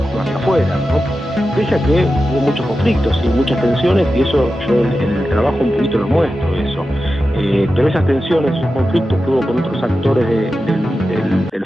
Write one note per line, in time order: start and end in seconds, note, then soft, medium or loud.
0.00 7.64 C#2 medium
0.00 7.64 C#3 medium
0.00 7.64 B3 medium
0.00 7.64 E4 medium
0.00 0.38 C#5 medium
0.26 0.36 G#3 loud
0.42 0.52 B2 medium
0.42 1.39 E5 loud
0.58 0.68 F#2 loud
0.74 0.84 C#2 medium
0.90 0.99 E2 loud
1.05 1.15 C#2 loud
1.37 1.47 G#3 loud
1.37 2.00 G#5 loud
1.53 1.62 B2 medium
1.68 1.78 F#2 loud
1.84 1.94 C#2 loud
2.00 2.10 E2 loud
2.00 2.34 F#5 loud
2.16 2.26 C#2 medium
2.32 2.63 E5 medium
2.47 2.57 G#3 loud
2.63 2.73 B2 loud
2.79 2.89 F#2 loud
2.95 3.04 C#2 loud
3.10 3.20 E2 loud
3.26 3.36 C#2 medium
3.26 3.91 E5 loud
3.58 3.68 G#3 loud
3.73 3.83 B2 loud
3.89 3.99 F#2 loud
3.89 4.86 C#5 loud
4.05 4.15 C#2 medium
4.21 4.31 E2 loud
4.37 4.46 C#2 loud
4.68 4.78 G#3 medium
4.84 4.94 B2 loud
4.84 5.17 B4 medium
5.00 5.10 F#2 loud
5.16 5.26 C#2 loud
5.16 7.05 G#4 medium
5.31 5.41 E2 loud
5.47 5.57 C#2 loud
5.79 5.89 G#3 medium
5.94 6.04 B2 loud
6.10 6.20 F#2 loud
6.26 6.36 C#2 loud
6.42 6.52 E2 loud
6.58 6.68 C#2 loud
6.89 6.99 C#2 medium
7.05 7.20 C#2 medium
7.21 7.31 C#2 loud
7.37 7.47 C#3 medium
7.52 7.67 B2 medium
7.68 7.78 F#2 medium
7.68 11.50 F#2 medium
7.68 11.50 C#3 medium
7.68 11.50 A3 medium
7.68 11.50 E4 medium
7.68 11.50 G#4 medium
7.68 8.27 E5 loud
7.84 7.94 A2 loud
8.00 8.10 F#2 loud
8.31 8.41 C#4 medium
8.31 8.96 E5 loud
8.47 8.57 E3 loud
8.63 8.73 B2 loud
8.79 8.89 F#2 loud
8.94 9.04 A2 medium
8.94 9.91 C#5 loud
9.10 9.20 F#2 loud
9.42 9.52 C#4 medium
9.58 9.68 E3 loud
9.73 9.83 B2 medium
9.89 9.99 F#2 loud
9.89 11.50 B4 medium
10.05 10.15 A2 loud
10.21 10.31 F#2 loud
10.53 10.62 C#4 loud
10.68 10.78 E3 loud
10.84 10.94 B2 medium
11.00 11.10 F#2 loud
11.16 11.26 A2 loud
11.31 11.41 F#2 loud